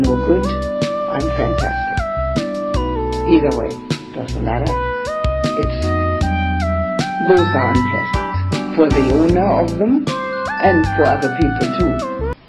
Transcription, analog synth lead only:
\new Staff \with { instrumentName = "Analog synth lead" } { \time 4/4 \key a \dorian \tempo 4 = 78 b'8 d''4 d''8 g''8 e''8 d''8 b'16 a'16~ | a'8. r4 r16 b'8 dis''4 dis''8 | g''8 e''8 g''8 a''16 b''4 r4 r16 | r4 c''8 a''8 g''8 fis''8 e''8 c''16 b'16 | }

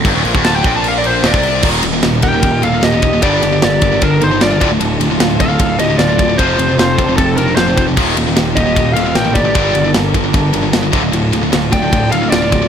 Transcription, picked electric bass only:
\new Staff \with { instrumentName = "Picked electric bass" } { \clef bass \time 4/4 \key d \phrygian \tempo 4 = 152 g,,16 d,,16 bes,,16 d,,8. bes,,4. d,,16 c,8. | ees,,8 ees,,8 ees,,8 ees,,8 ees,,8 ees,,8 ees,,4 | g,,8 g,,8 g,,8 g,,8 g,,8 g,,8 g,,8 d,,8 | d,,8 d,,8 d,,8 d,,8 d,,8 d,,8 d,,4 |
f,,8 f,,8 f,,8 f,,8 f,,8 f,,8 f,,8 f,,8 | ees,,8 ees,,8 ees,,8 ees,,8 ees,,8 ees,,8 a,,4 | g,,8 g,,8 g,,8 g,,8 g,,8 g,,8 g,,8 d,,8 | d,,8 d,,8 d,,8 d,,8 d,,8 d,,8 d,,4 | }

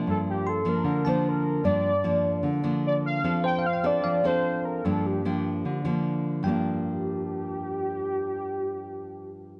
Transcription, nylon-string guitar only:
\new Staff \with { instrumentName = "Nylon-string guitar" } { \time 4/4 \key g \minor \tempo 4 = 150 << { <f bes d'>4. <f bes d'>4 <f bes d'>4. | <f bes d'>8 r8 <f bes d'>4. <f bes d'>4. | <c' d' a'>4 r8 <c' d' a'>4 <c' d' a'>4. | <f bes d'>4 <f bes d'>4. <f bes d'>4. |
<g, f bes d'>1~ | <g, f bes d'>1 | } \\ { g,2 d2 | g,2 d2 | f2 f2 | g,2 d2 |
r1 | r1 | } >> }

